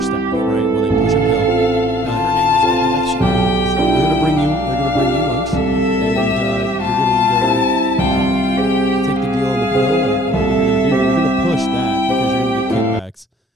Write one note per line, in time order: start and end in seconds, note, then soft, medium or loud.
0.00 0.92 C2 medium
0.00 0.28 C4 soft
0.00 0.28 E4 soft
0.00 0.36 G4 medium
0.00 0.28 B4 soft
0.00 0.32 G5 medium
0.32 0.86 C4 soft
0.32 0.86 E4 soft
0.32 2.06 A4 medium
0.32 0.86 B4 soft
0.90 1.46 A1 medium
0.90 2.07 F5 medium
1.47 2.59 C4 soft
1.47 2.59 F4 soft
1.47 2.60 A4 medium
2.06 3.24 F4 medium
2.06 3.21 A5 medium
2.63 3.17 C4 soft
2.63 3.17 F4 soft
2.63 3.17 A4 soft
3.20 3.77 B1 medium
3.20 3.81 G4 medium
3.20 4.39 G5 medium
3.79 4.91 D4 soft
3.79 4.38 E4 medium
3.79 4.91 F4 soft
3.79 4.91 G4 soft
4.36 5.53 D4 medium
4.36 5.56 F5 medium
4.95 5.50 D4 soft
4.95 5.50 F4 soft
4.95 5.51 G4 soft
5.53 6.14 C2 medium
5.53 6.19 A4 medium
5.53 6.80 E5 medium
6.16 7.36 C4 soft
6.16 7.36 G4 soft
6.16 6.82 G4 medium
6.16 7.36 C5 soft
6.81 7.42 F4 medium
6.81 8.01 A5 loud
7.41 7.95 C4 soft
7.41 8.00 E4 medium
7.41 7.95 G4 soft
7.41 7.95 C5 soft
7.98 8.55 C2 medium
7.98 8.58 F4 medium
7.98 9.17 G5 medium
8.57 9.71 C4 soft
8.57 9.18 G4 medium
8.57 9.71 G#4 soft
8.57 9.71 C5 soft
9.16 10.33 G#4 medium
9.16 10.33 F5 medium
9.74 10.29 C4 soft
9.74 10.29 G#4 soft
9.74 10.29 C5 soft
10.33 10.90 C2 medium
10.33 10.93 A4 medium
10.33 11.54 E5 medium
10.91 12.06 C4 soft
10.91 11.50 G4 medium
10.91 12.06 G4 soft
10.91 12.06 C5 soft
11.50 12.12 E4 medium
11.50 12.73 G5 medium
12.09 12.67 C4 soft
12.09 12.67 G4 soft
12.09 12.70 G4 medium
12.09 12.67 C5 soft
12.70 12.99 A2 medium
12.70 12.99 A4 medium
12.70 12.99 F5 medium